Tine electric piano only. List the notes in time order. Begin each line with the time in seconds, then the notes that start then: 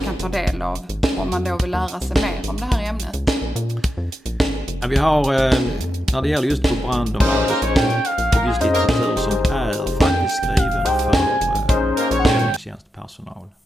7.20 C#4 D#4 G#4 C5
8.60 C#4 D#4 G#4 C5
9.16 D#4 G4 G#4 C5
10.84 D#4 G4 G#4 C5
11.69 C#4 D#4 G#4 C5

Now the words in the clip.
kan ta del av om man då vill lära sig mer om det här ämnet? Ja, vi har, eh, när det gäller just på brandområdet och, och just litteratur som är faktiskt skriven för eh, räddningstjänstpersonal